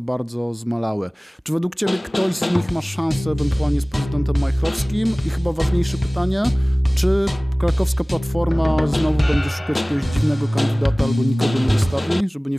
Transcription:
1.86 snare
2.14 snare
2.42 snare
2.55 mid tom
2.69 kick, open hi-hat
3.10 upright bass C2, closed hi-hat
3.38 open hi-hat
3.52 kick, open hi-hat
3.94 upright bass C2, cross-stick, closed hi-hat
4.35 kick, open hi-hat
4.64 snare
4.77 upright bass C2, closed hi-hat
5.05 open hi-hat
5.19 kick, open hi-hat
5.60 upright bass C2, cross-stick, closed hi-hat
5.88 open hi-hat
6.02 kick, open hi-hat
6.44 upright bass C2, closed hi-hat
6.85 kick, open hi-hat
7.27 upright bass C2, cross-stick, closed hi-hat
7.68 kick, open hi-hat
8.09 upright bass C2, closed hi-hat
8.51 high tom
8.65 high tom
8.78 high tom
8.92 upright bass C2, snare
9.19 kick, crash
9.33 upright bass F2, kick
9.75 snare, closed hi-hat
10.02 upright bass E2, open hi-hat
10.16 upright bass A2, kick, open hi-hat
10.57 snare, closed hi-hat
10.85 kick
10.99 upright bass A#2, kick, open hi-hat
11.41 snare, closed hi-hat
11.54 snare
11.68 upright bass G#2, snare, open hi-hat
11.82 upright bass F2, kick, open hi-hat
11.96 snare
12.10 snare

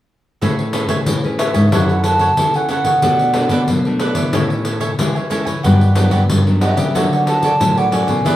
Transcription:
0.41 nylon-string guitar A2 A3 C#4 G#4 B4, cavaquinho A4 C#5 E5 G#5, pandeiro
0.59 pandeiro
0.73 nylon-string guitar C#4 G#4 B4, cavaquinho A4 C#5 E5 G#5, pandeiro
0.89 nylon-string guitar A2, cavaquinho A4 C#5 E5 G#5, pandeiro
1.06 nylon-string guitar A2 E3, pandeiro
1.24 nylon-string guitar C#4 G#4 B4, pandeiro
1.38 cavaquinho A4 C#5 E5 G#5, flute E5, pandeiro
1.54 nylon-string guitar G#2, cavaquinho C#5 E5 G#5, pandeiro
1.72 nylon-string guitar F#3 C#4 E4 A4, cavaquinho E4 A4 C#5 F#5, pandeiro
1.89 flute F#5, pandeiro
2.04 cavaquinho E4 A4 C#5 F#5, flute A5, pandeiro
2.19 cavaquinho E4 A4 C#5 F#5, pandeiro
2.37 nylon-string guitar C#3 C#4 E4 A4, pandeiro
2.54 cavaquinho A4 C#5 F#5, flute G#5, pandeiro
2.69 nylon-string guitar C#4 E4 A4, cavaquinho E4 A4 C#5 F#5, flute F#5, pandeiro
2.84 nylon-string guitar C#3, cavaquinho A4 C#5 F#5, pandeiro
3.02 nylon-string guitar B2 A3 D4 F#4, cavaquinho D4 A4 B4 D5, pandeiro
3.19 pandeiro
3.34 nylon-string guitar A3 D4 F#4, cavaquinho D4 A4 B4 D5, pandeiro
3.49 nylon-string guitar B2, cavaquinho D4 A4 B4 D5, pandeiro
3.68 nylon-string guitar B2 F#3, pandeiro
3.85 nylon-string guitar A3 D4 F#4, pandeiro
4.00 cavaquinho D4 A4 B4 D5, pandeiro
4.15 nylon-string guitar E3, cavaquinho A4 B4 D5, pandeiro
4.33 nylon-string guitar A2 C#4 E4, cavaquinho A4 C#5 E5 G#5, pandeiro
4.50 pandeiro
4.65 cavaquinho A4 C#5 E5 G#5, pandeiro
4.80 cavaquinho A4 C#5 E5 G#5, pandeiro
4.99 nylon-string guitar E3 G#3 C#4 E4, pandeiro
5.15 cavaquinho C#5 E5 G#5, pandeiro
5.30 nylon-string guitar G#3 C#4 E4, cavaquinho A4 C#5 E5 G#5, pandeiro
5.45 nylon-string guitar E3, cavaquinho C#5 E5 G#5, pandeiro
5.63 nylon-string guitar G2 F#3 B3 D4, cavaquinho F#4 G4 B4 D5, pandeiro
5.81 pandeiro
5.95 nylon-string guitar F#3 B3 D4, cavaquinho F#4 G4 B4 D5, pandeiro
6.11 nylon-string guitar G2, cavaquinho F#4 G4 B4 D5, pandeiro
6.29 nylon-string guitar G2 D3, pandeiro
6.47 nylon-string guitar F#3 B3 D4, pandeiro
6.61 cavaquinho F#4 G4 B4 D5, flute E5, pandeiro
6.77 nylon-string guitar C#3, cavaquinho G4 B4 D5, pandeiro
6.95 nylon-string guitar D3 F#3 A3, cavaquinho F#4 A4 C#5 D5, pandeiro
7.12 flute F#5, pandeiro
7.27 cavaquinho F#4 A4 C#5 D5, flute A5, pandeiro
7.42 cavaquinho F#4 A4 C#5 D5, pandeiro
7.60 nylon-string guitar A2 F#3 A3 C#4, pandeiro
7.77 cavaquinho A4 C#5 D5, flute F#5, pandeiro
7.91 nylon-string guitar F#3 A3 C#4, cavaquinho F#4 A4 C#5 D5, flute G#5, pandeiro
8.07 nylon-string guitar B2, cavaquinho A4 C#5 D5, pandeiro
8.25 nylon-string guitar E3 B3 D4 G#4, cavaquinho E4 G#4 B4 D5, pandeiro

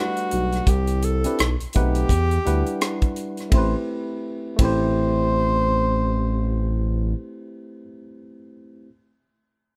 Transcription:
Already playing: tine electric piano G3 A3 D4 F#4 B4
0.00 tenor saxophone F#4
0.17 closed hi-hat
0.31 analog synth bass B1, closed hi-hat
0.52 cross-stick, closed hi-hat
0.67 analog synth bass C2, tenor saxophone G4, kick, closed hi-hat
0.87 closed hi-hat
1.02 tenor saxophone A4, closed hi-hat
1.24 tine electric piano C4 D4 E4 G4 B4, closed hi-hat
1.38 analog synth bass B1, cross-stick, closed hi-hat
1.60 analog synth bass B1, closed hi-hat
1.73 analog synth bass B1, tine electric piano A3 C4 D#4 B4 F#5, tenor saxophone G4, kick, closed hi-hat
1.95 closed hi-hat
2.09 analog synth bass E2, kick, closed hi-hat
2.31 closed hi-hat
2.45 analog synth bass D2, tine electric piano G3 D4 E4 B4 F#5, closed hi-hat
2.66 closed hi-hat
2.81 cross-stick, closed hi-hat
3.02 kick, closed hi-hat
3.16 closed hi-hat
3.37 cross-stick, closed hi-hat
3.49 analog synth bass A1, tine electric piano A3 C4, kick, ride
3.53 tine electric piano E4 G4, tenor saxophone C5
3.58 tine electric piano B4
4.57 analog synth bass A1, tine electric piano A3 C4, kick, ride
4.61 tine electric piano E4 G4, tenor saxophone C5
4.65 tine electric piano C5

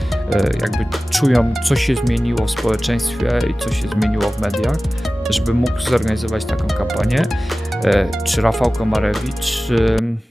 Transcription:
Already playing: 808-style bass D#2, analog synth pad D#3 F#3 F4
0.01 kick
0.12 synth pluck D#5, kick, closed hi-hat
0.32 synth pluck F5, closed hi-hat
0.39 808-style bass A#2, kick, closed hi-hat
0.46 closed hi-hat
0.53 closed hi-hat
0.60 cross-stick, closed hi-hat
0.67 closed hi-hat
0.73 808-style bass D#2, synth pluck G#5, kick, closed hi-hat
0.93 snare, clap, closed hi-hat
1.01 closed hi-hat
1.08 closed hi-hat
1.14 808-style bass A#2, synth pluck F#5, closed hi-hat
1.25 closed hi-hat
1.35 808-style bass D#2, synth pluck F5, kick, closed hi-hat
1.55 synth pluck F5, closed hi-hat, open hi-hat
1.62 closed hi-hat
1.69 closed hi-hat
1.76 808-style bass A#1, analog synth pad C#3 A#3 G#4, synth pluck A#4, kick, closed hi-hat
1.96 synth pluck G#4, closed hi-hat
2.07 808-style bass A#1, kick, closed hi-hat
2.17 closed hi-hat
2.37 808-style bass A#1, synth pluck A#4, kick, closed hi-hat
2.58 snare, clap, closed hi-hat
2.63 closed hi-hat
2.69 closed hi-hat
2.74 closed hi-hat
2.79 closed hi-hat
2.99 closed hi-hat
3.20 808-style bass A#1, synth pluck G#4, kick
3.30 kick
3.41 synth pluck A#4, kick, closed hi-hat
3.61 synth pluck C#5, closed hi-hat
3.68 808-style bass A#1, kick, closed hi-hat
3.75 closed hi-hat
3.81 closed hi-hat
3.92 808-style bass A#2, cross-stick
4.02 808-style bass A#1, synth pluck F5, kick, cross-stick, closed hi-hat
4.22 synth pluck C#5, snare, clap, closed hi-hat
4.28 closed hi-hat
4.33 closed hi-hat
4.38 closed hi-hat
4.43 808-style bass F2, closed hi-hat
4.50 synth pluck C5, closed hi-hat
4.57 closed hi-hat
4.63 808-style bass A#1, synth pluck A#4, kick, closed hi-hat
4.69 closed hi-hat
4.74 closed hi-hat
4.79 closed hi-hat
4.84 808-style bass A#1, kick, closed hi-hat, open hi-hat
4.91 closed hi-hat
4.98 closed hi-hat
5.05 808-style bass D#2, analog synth pad D#3 F#3 F4, soft synth lead C#5, synth pluck D#5, kick, closed hi-hat
5.25 synth pluck C#5, closed hi-hat
5.36 808-style bass D#2, kick, closed hi-hat
5.46 closed hi-hat
5.66 808-style bass D#2, synth pluck D#5, kick, closed hi-hat
5.86 snare, clap, closed hi-hat
5.92 closed hi-hat
5.97 closed hi-hat
6.02 closed hi-hat
6.08 closed hi-hat
6.28 closed hi-hat
6.49 808-style bass D#2, synth pluck C#5, kick
6.59 kick
6.69 soft synth lead C5, synth pluck D#5, kick, closed hi-hat
6.90 synth pluck F5, closed hi-hat
6.97 808-style bass A#2, kick, closed hi-hat
7.04 closed hi-hat
7.10 closed hi-hat
7.17 cross-stick, closed hi-hat
7.24 closed hi-hat
7.31 808-style bass D#2, synth pluck G#5, kick, closed hi-hat
7.51 soft synth lead A#4, snare, clap, closed hi-hat
7.58 closed hi-hat
7.65 closed hi-hat
7.72 808-style bass A#2, synth pluck F#5, closed hi-hat
7.82 closed hi-hat
7.92 808-style bass D#2, synth pluck F5, kick, closed hi-hat
8.13 synth pluck F5, closed hi-hat, open hi-hat
8.20 closed hi-hat
8.27 closed hi-hat
8.34 808-style bass A#1, analog synth pad C#3 A#3 G#4, synth pluck A#4, soft synth lead F5, kick, closed hi-hat
8.54 synth pluck G#4, closed hi-hat
8.64 808-style bass A#1, kick, closed hi-hat
8.75 closed hi-hat
8.95 808-style bass A#1, synth pluck A#4, kick, closed hi-hat
9.15 snare, clap, closed hi-hat
9.21 closed hi-hat
9.26 closed hi-hat
9.31 closed hi-hat
9.37 closed hi-hat
9.57 closed hi-hat
9.77 808-style bass A#1, synth pluck G#4, kick
9.88 kick

